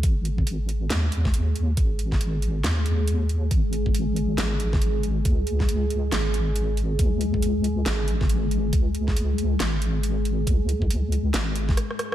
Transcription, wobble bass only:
X:1
M:4/4
L:1/8
Q:"Swing 16ths" 1/4=138
K:C#dor
V:1 name="Wobble bass" clef=bass
G,,,4 D,,4 | G,,,4 D,,4 | G,,,4 G,,,4 | C,,4 G,,,4 |
C,,4 G,,,4 | C,,4 G,,,4 | C,,4 G,,,2 z2 |]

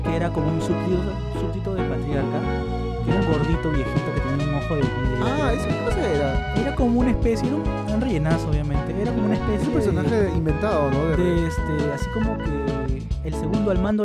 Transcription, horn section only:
X:1
M:4/4
L:1/16
Q:1/4=138
K:E
V:1 name="Horn section"
[CEG] z4 z [CEG]2 z8 | [^A,CF] z4 z [A,CF]2 z8 | [B,DF] z4 z [B,DF]2 z8 | [B,DG] z4 z [B,DG]3 z6 z |
[CEG] z4 z [CEG]2 z8 | [^A,CF] z4 z [A,CF]2 z8 | z16 | z16 |]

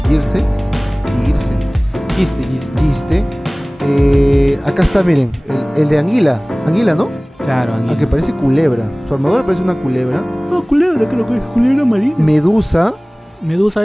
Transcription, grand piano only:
X:1
M:4/4
L:1/16
Q:"Swing 16ths" 1/4=88
K:Gdor
V:1 name="Grand piano" clef=bass
[B,,G,A,D]6 [G,,C,F,A,E]4 z [G,,C,F,A,E]4- [G,,C,F,A,E] | [G,,C,F,G,F]6 [G,,D,F,A,F]4- [G,,D,F,A,F] [G,,D,F,A,F]3 z2 | [B,,G,A,D]6 [G,,C,F,A,E]4 z [G,,C,F,A,E]4- [G,,C,F,A,E] | [G,,C,F,G,F]6 [G,,D,F,A,F]4- [G,,D,F,A,F] [G,,D,F,A,F]3 z2 |
[B,,G,A,D]16 |]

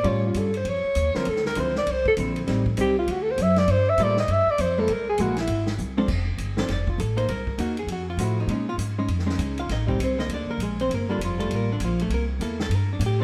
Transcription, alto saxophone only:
X:1
M:4/4
L:1/8
Q:"Swing" 1/4=199
K:F
V:1 name="Alto saxophone"
^c ^E A ^B c3 _B | A B c d c A z2 | z2 G F (3^F A c e d | c e d _e =e d c A |
B ^G _G E2 z3 | z8 | z8 | z8 |
z8 | z8 | z8 |]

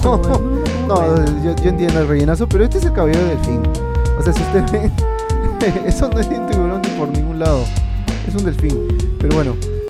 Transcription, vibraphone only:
X:1
M:4/4
L:1/16
Q:"Swing 16ths" 1/4=97
K:C#mix
V:1 name="Vibraphone"
[G,^B,C=EA]6 z4 [=G,CDEA]2 z4 | z6 [G,B,DFA]2 z8 | z2 [E,B,C=E=G=A]4 [^E,B,CAB=e]6 [^E,B,C=EA]2 z2 | z6 F G E2 F4 G2 |]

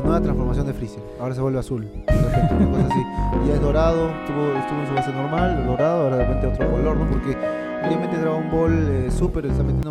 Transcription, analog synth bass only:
X:1
M:4/4
L:1/16
Q:"Swing 16ths" 1/4=73
K:G#m
V:1 name="Analog synth bass" clef=bass
E,,,3 E,,, z4 z E,,, E,,,2 D,, C,, z =G,,, | G,,,3 A,,, z6 A,,,2 z2 =G,,,2 | G,,,3 F,,, z4 z F,,, F,,,2 E,,, z ^B,,,2 |]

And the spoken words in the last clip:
nueva transformación de Freezer. Ahora se vuelve azul, de repente, una cosa así. Y ya es dorado, estuvo, estuvo en su base normal, dorado, ahora de repente otro color, ¿no? Porque últimamente Dragon Ball eh, Super está metiendo